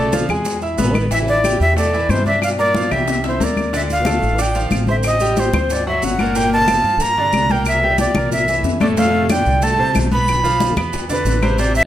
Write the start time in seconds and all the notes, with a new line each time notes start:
Already playing: B1 A3 A4 D5
0.00 A5
0.12 F3 F4 F5, high bongo, high conga, maracas
0.29 E2 G#3 G#4 G#5, high bongo, high conga, low conga, claves, maracas
0.45 high bongo, high conga, maracas
0.61 E4 E5 E6, high conga, maracas
0.78 A1 B3 B4 B5, high bongo, low bongo, high conga, maracas
0.94 high bongo, high conga, claves, maracas
1.11 E3 E4 E5, high bongo, high conga, maracas
1.27 D5, high bongo, high conga, maracas
1.44 G3 G4 G5, high bongo, high conga, claves, maracas
1.60 E2 E5, high bongo, high conga, maracas
1.76 A3 A4 D5 A5, high bongo, high conga, maracas
1.93 E3 E4 E5, high conga, maracas
2.09 G2 C5, high bongo, low bongo, high conga, claves, maracas
2.26 D4 D5 E5 D6, high bongo, high conga, maracas
2.42 F5, high bongo, high conga, claves, maracas
2.58 A#3 A#4 D5 A#5, high bongo, high conga, maracas
2.75 F3 F4 F5, high bongo, high conga, maracas
2.91 C2 G3 G4 E5 G5, high bongo, high conga, low conga, claves, maracas
3.08 low bongo, high conga, maracas
3.24 E4 C5 E5 E6, low bongo, high conga, maracas
3.40 D2 A#3 A#4 D5 A#5, low bongo, high conga, maracas
3.57 low bongo, high conga, claves, maracas
3.73 D3 D4 D5 E5, high bongo, high conga, maracas
3.89 F5, high bongo, high conga, maracas
4.05 A3 A4 A5, high bongo, high conga, claves, maracas
4.22 A1, high bongo, maracas
4.38 D4 D5 G5 D6, high bongo, high conga, maracas
4.55 F3 F4 F5, high bongo, high conga, maracas
4.71 A1, high bongo, low bongo, high conga, claves, maracas
4.87 C4 C5 E5 C6, high conga, maracas
5.03 D#5, high bongo, high conga, claves, maracas
5.20 G3 G4 G5, high bongo, high conga, maracas
5.36 C5, high bongo, high conga, maracas
5.53 D2 C4 C5 C6, high conga, low conga, claves, maracas
5.70 D5, high bongo, high conga, maracas
5.87 F#3 F#4 E5 F#5, high bongo, high conga
6.02 G1 F#5, high bongo, low bongo, high conga, maracas
6.19 A#2 A#3 A#4, high conga, claves, maracas
6.35 A#2 A#3 A#4 G5, high bongo, high conga, maracas
6.51 A5, high bongo, high conga
6.67 F3 F4 F5, high bongo, high conga, claves, maracas
6.83 G2, high bongo, maracas
7.00 A#3 A#4 A#5, high bongo, high conga, maracas
7.17 D3 D4 D5, high bongo, high conga
7.32 C2, high bongo, low bongo, high conga, claves, maracas
7.49 A#3 A#4 G5 A#5, high conga, maracas
7.65 E5, high bongo, high conga, claves, maracas
7.83 G3 G4 G5, high bongo, high conga
7.98 D5, high bongo, high conga, maracas
8.15 C2 A#3 A#4 A#5, high bongo, high conga, low conga, claves, maracas
8.32 E5, high bongo, high conga, low conga, maracas
8.48 E3 E4 E5, high conga, maracas
8.63 F2, low bongo, high conga, maracas
8.80 A2 A3 A4 D5, low bongo, high conga, claves, maracas
8.97 A2 A3 A4 F5, high bongo, maracas
9.14 high bongo, high conga
9.29 D3 D4 D5 G5, high bongo, high conga, claves, maracas
9.45 C2, high bongo, maracas
9.62 A3 A4 A5, high bongo, high conga, maracas
9.79 C3 C4 C5, high bongo, high conga
9.95 B1, high bongo, low bongo, high conga, claves, maracas
10.11 B3 B4 B5, high conga, maracas
10.28 high bongo, high conga, claves, maracas
10.44 F3 F4 F5, high bongo, high conga, maracas
10.60 high bongo, high conga, maracas
10.76 E2 B3 B4 B5, high bongo, high conga, low conga, claves, maracas
10.93 high bongo, high conga, maracas
11.09 D3 D4 B4 D5, high bongo, high conga, maracas
11.25 A1, high bongo, low bongo, high conga, maracas
11.42 C3 C4 C5, high conga, claves, maracas
11.58 C3 C4 C5 D5, high bongo, high conga, maracas
11.75 E5, high bongo, high conga, maracas